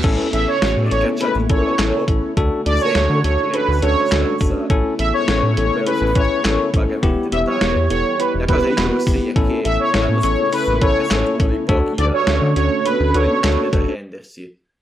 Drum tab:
CC |x-------|--------|--------|--------|
HH |xxxxxxxx|xxxxxxxx|xxxxxxxx|xxxxxxxo|
CP |------x-|------x-|------x-|------x-|
SD |--o---o-|--o---o-|--o---o-|--o---o-|
BD |o----o-o|o------o|o----o-o|o----o-o|

CC |--------|--------|
HH |xxxxxxxx|xxxxxxxx|
CP |------x-|------x-|
SD |--o---o-|--o---o-|
BD |o----o-o|o------o|